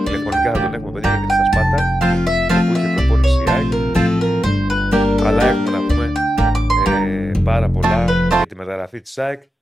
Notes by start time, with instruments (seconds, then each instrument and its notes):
0.06 upright bass D2, steel-string acoustic guitar D3, mandolin D5
0.32 mandolin G5
0.55 upright bass A1, steel-string acoustic guitar A2, mandolin A#3 G4 D5 G5
1.04 upright bass G1, steel-string acoustic guitar G2, mandolin A#3 G4 D5 G5 A#5
1.30 mandolin G5
1.53 upright bass F1, steel-string acoustic guitar F2, mandolin A5
1.78 mandolin G5
2.01 steel-string acoustic guitar F3 A3 C4 F4, mandolin C4 F4 C5 F5 A5
2.26 steel-string acoustic guitar F4, mandolin E5
2.49 steel-string acoustic guitar F3 A3 C4 F4, mandolin C4 F4 C5 F5 A5
2.75 mandolin E5
2.98 upright bass C2, steel-string acoustic guitar C3, mandolin D5
3.24 mandolin C#5
3.47 upright bass A#1, steel-string acoustic guitar F3 A3 C4 F4, mandolin C4 F4 C5 A5
3.72 mandolin A#4
3.95 upright bass A1, steel-string acoustic guitar F3 A3 C4 F4, mandolin C4 F4 A4 C5 A5
4.21 mandolin A#4
4.43 upright bass G1, steel-string acoustic guitar G2, mandolin C5
4.70 mandolin B4
4.91 steel-string acoustic guitar G3 A#3 D4 G4, mandolin A#3 G4 A#4 D5 G5
5.18 mandolin A4
5.40 steel-string acoustic guitar G3 A#3 D4 G4, mandolin A#3 G4 A#4 D5 G5
5.67 mandolin C5
5.89 upright bass D2, steel-string acoustic guitar D3, mandolin D5
6.16 mandolin G5
6.37 upright bass A1, steel-string acoustic guitar A2, mandolin A#3 G4 D5 G5 A#5
6.55 mandolin D6
6.70 mandolin C6
6.86 upright bass G1, steel-string acoustic guitar G2, mandolin A#3 G4 D5 G5 A#5
7.35 upright bass F1, steel-string acoustic guitar F2
7.83 steel-string acoustic guitar F3 A3 C4 F4, five-string banjo A3 C4 F4, mandolin C4 F4 C5 A5
8.08 mandolin B4
8.31 steel-string acoustic guitar F3 A3 C4 F4, five-string banjo A3 C4 F4, mandolin C4 F4 C5 A5